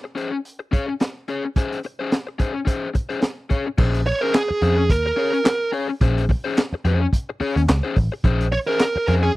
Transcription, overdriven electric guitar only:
0.04 muted overdriven electric guitar stroke
0.15 C#4 G#4 C5
0.32 muted overdriven electric guitar stroke
0.59 muted overdriven electric guitar stroke
0.71 C#4 G#4 C#5
0.88 muted overdriven electric guitar stroke
1.01 muted overdriven electric guitar stroke
1.28 C#4 G#4 C#5
1.44 muted overdriven electric guitar stroke
1.57 C#4 G#4 C5
1.85 muted overdriven electric guitar stroke
1.99 C#4 G#4 C5
2.27 muted overdriven electric guitar stroke
2.39 C#4 G#4 C5
2.54 muted overdriven electric guitar stroke
2.65 C#4 G#4 C5
2.94 muted overdriven electric guitar stroke
3.09 C#4 G#4 C5
3.21 muted overdriven electric guitar stroke
3.50 C#4 G#4 C#5
3.66 muted overdriven electric guitar stroke
3.78 C#4 G#4 C5
4.06 muted overdriven electric guitar stroke
4.21 C#4 G#4 C5
4.48 muted overdriven electric guitar stroke
4.62 C#4 G#4 C5
4.77 muted overdriven electric guitar stroke
5.06 muted overdriven electric guitar stroke
5.16 C#4 G#4 C#5
5.33 muted overdriven electric guitar stroke
5.44 muted overdriven electric guitar stroke
5.72 C#4 G#4 C#5
5.89 muted overdriven electric guitar stroke
6.01 C#4 G#4 C5
6.30 muted overdriven electric guitar stroke
6.44 C#4 G#4 C5
6.74 muted overdriven electric guitar stroke
6.85 C#4 G#4 C5
7.01 muted overdriven electric guitar stroke
7.29 muted overdriven electric guitar stroke
7.40 C#4 G#4 C#5
7.57 muted overdriven electric guitar stroke
7.69 muted overdriven electric guitar stroke
7.83 C#4 G#4 C5
7.97 muted overdriven electric guitar stroke
8.12 muted overdriven electric guitar stroke
8.24 C#4 G#4 C5
8.52 muted overdriven electric guitar stroke
8.68 C#4 G#4 C5
8.97 muted overdriven electric guitar stroke
9.08 C#4 G#4 C5
9.24 muted overdriven electric guitar stroke

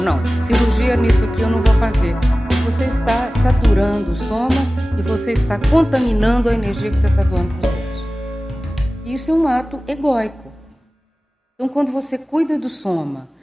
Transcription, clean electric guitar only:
Already playing: C#4
0.24 B3
0.80 C#4
1.09 C#4
1.38 B3
1.66 C#4
2.22 B3
2.79 C#4
3.08 C#4
3.36 B3
3.65 C#4
4.21 B3
4.77 C#4
5.06 C#4
5.34 B3
5.61 C#4
6.20 B3
6.76 C#4
7.05 C#4
7.34 B3
7.63 A3 C#4
7.71 E4 A4

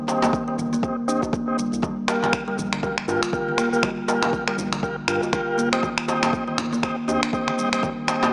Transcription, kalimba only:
0.23 A#3
0.48 D#3
0.73 A#3
1.08 D4
1.33 A#3
1.58 G3
1.83 G3
2.23 D3
2.48 G3
2.73 D3
3.08 F4
3.33 D3
3.58 A#3
3.83 G3
4.23 D3
4.48 G3
4.73 D3
5.08 F4
5.33 D3
5.58 A#3
5.83 D#3
6.23 A#3
6.48 D#3
6.73 A#3
7.08 D4
7.33 A#3
7.58 G3
7.83 D#3
8.23 A#3

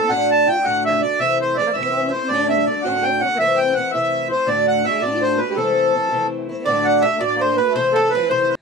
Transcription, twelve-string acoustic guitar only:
Already playing: C4
0.09 D2 A2 D3 A3 D4 F#4
0.47 D3 A3 D4 F#4
0.64 D2 A2 D3 A3 D4 F#4
1.02 D3 A3 D4 F#4
1.19 C3 E3 A3 C4 E4
1.57 E3 A3 C4 E4
1.75 C3 E3 A3 C4 E4
2.12 A3 C4 E4
2.29 D2 A2 D3 A3 D4 F#4
2.67 D3 A3 D4 F#4
2.84 D2 A2 D3 A3 D4 F#4
3.22 D3 A3 D4 F#4
3.39 C3 E3 A3 C4 E4
3.76 E3 A3 C4 E4
3.93 C3 E3 A3 C4 E4
4.30 A3 C4 E4
4.46 D2 A2 D3 A3 D4 F#4
4.84 D3 A3 D4 F#4
5.02 D2 A2 D3 A3 D4 F#4
5.40 D3 A3 D4 F#4
5.56 C3 E3 A3 C4 E4
5.94 E3 A3 C4 E4
6.11 C3 E3 A3 C4 E4
6.49 A3 C4 E4
6.66 D2 A2 D3 A3 D4 F#4
7.04 D3 A3 D4 F#4
7.20 D2 A2 D3 A3 D4 F#4
7.58 D3 A3 D4 F#4
7.75 C3 E3 A3 C4 E4
8.12 E3 A3 C4 E4
8.30 C3 E3 A3 C4 E4

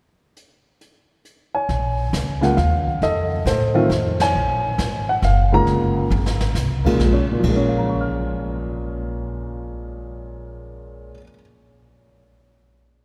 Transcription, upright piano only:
1.55 C#5 G#5
2.41 C#3 G#3 A#3 F4 F#5
2.57 F5
3.03 A4 D#5
3.47 A4 C5
3.74 D#3 A3 C4 F4
4.22 C#5 G#5
5.09 F#5
5.25 F5
5.52 C#3 G#3 A#3 F4 A#5
6.85 A#2 C#3 G#3 A#3 F4
6.96 F3
7.04 G#3
7.13 C#4
7.32 A#2
7.40 F3
7.44 F4
7.48 G#3 A#4
7.56 C#4 C#5
7.69 F5
7.78 A#5
7.89 C#6
8.01 F6

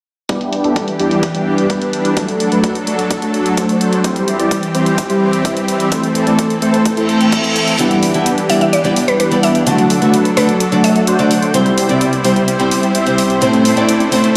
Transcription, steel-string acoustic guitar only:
7.79 E3 B3 E4 G4 D5
8.14 E3 B3 E4 G4 E5
8.49 E3 B3 E4 G4 D5
8.84 E3 B3 E4 G4 D5
9.31 E3 B3 E4 G4 D5
9.66 D3 A3 D4 F#4 D5
10.02 D3 A3 D4 F#4 E5
10.37 D3 A3 D4 F#4 D5
10.72 D3 A3 D4 F#4 D5
11.19 D3 A3 D4 F#4 D5
11.54 C3 G3 C4 E4 C5
11.89 C3 G3 C4 E4 D5
12.24 C3 G3 C4 E4 C5
12.59 C3 G3 C4 E4 C5
13.06 C3 G3 C4 E4 C5
13.41 A2 A3 C4 E4 C5
13.76 A2 A3 C4 E4 D5
14.11 A2 A3 C4 E4 C5

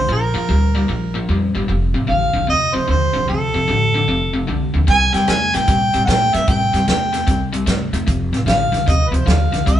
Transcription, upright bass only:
0.09 A#1
0.35 F2
0.49 D2
0.89 A#1
1.29 F2
1.55 G1
1.69 F1
1.94 A1
2.09 A1
2.35 C2
2.49 D#2
2.75 D2
2.89 D#2
3.16 C2
3.29 D2
3.55 C2
3.69 A1
4.07 F1
4.49 C2
4.75 D#2
4.88 C2
5.14 E2
5.28 E2
5.55 G2
5.68 A#2
5.94 A2
6.08 A#2
6.34 G2
6.48 A2
6.74 G2
6.87 E2
7.28 C2
7.67 G2
7.92 E2
8.07 F1
8.32 A1
8.46 A1
8.72 C2
8.87 D#2
9.11 D2
9.27 D#2
9.52 C2
9.67 C2

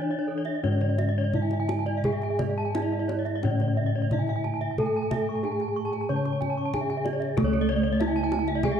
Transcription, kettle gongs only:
Already playing: E4
0.64 G#2
1.35 D4
2.05 G#4
2.75 D4
3.44 A2
4.12 D4
4.78 A4
5.44 D4
6.10 C#3
6.74 D4
7.37 A4
7.42 C#2
8.01 D4

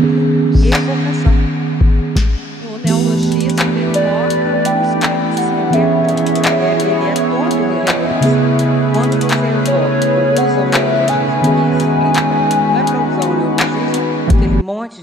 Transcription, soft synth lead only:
3.95 D5
4.66 G5
5.38 F#5
5.74 E5
9.67 C#5
10.38 F#5
10.74 E5
11.09 G#5

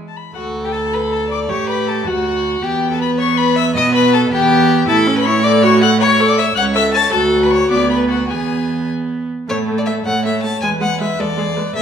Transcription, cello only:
Already playing: E2
0.35 D2
1.49 A2
2.06 D2
2.63 E2
3.76 B2
4.32 E2
4.88 A2
6.56 C#2
7.13 D2
7.72 D2
8.30 E2
9.49 A2
10.06 A2
10.62 E2
11.19 E2
11.75 A2

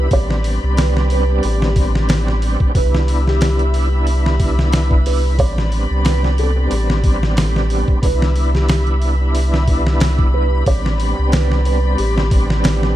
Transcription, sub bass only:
0.12 A1
0.63 C2
1.44 A1
2.75 C2
5.39 A1
5.90 C2
6.71 A1
8.03 C2
10.67 A1
11.19 C2
11.99 A1

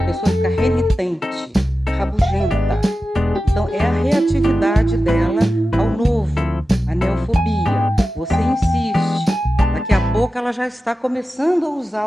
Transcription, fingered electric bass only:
0.26 F2
0.58 F1
1.55 C2
2.19 E1
2.52 G#1
3.02 muted fingered electric bass stroke
3.16 E1
3.48 E1
3.80 E2
4.30 G1
4.76 A1
5.09 A1
5.40 A2
5.72 A1
6.05 D2
6.69 B1
7.34 E2
7.66 G#2
8.17 muted fingered electric bass stroke
8.31 E2
8.62 E2
8.95 E3
9.45 B1
9.91 A1

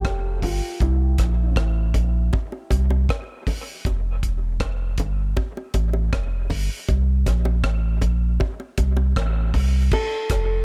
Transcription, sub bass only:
0.05 F1
0.43 G1
0.81 C2
1.19 A#1
1.56 A1
1.95 A#1
2.71 C2
3.85 F1
4.23 E1
4.60 F1
4.98 G1
5.74 A1
6.13 F1
6.51 G1
6.89 C2
7.27 A#1
7.64 A1
8.02 A#1
8.78 C2
9.17 A1
9.54 C2
10.30 F1

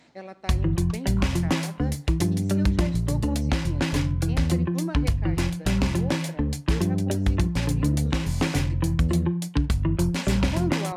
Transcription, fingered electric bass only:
0.49 G1
0.78 F1
0.94 muted fingered electric bass stroke
1.07 A#1
1.22 F1
1.80 D2
2.08 muted fingered electric bass stroke
2.20 G2
2.94 A#1
3.23 D2
3.65 F1
3.93 F1
4.37 E2
4.95 muted fingered electric bass stroke
5.08 G1
5.37 F1
5.52 muted fingered electric bass stroke
5.66 A#1
5.82 F1
6.39 D2
6.69 muted fingered electric bass stroke
6.81 G2
7.56 A#1
7.83 D2
8.26 F1
8.55 F1
8.99 E2
9.57 muted fingered electric bass stroke
9.70 G1
9.98 F1
10.27 A#1
10.43 F1

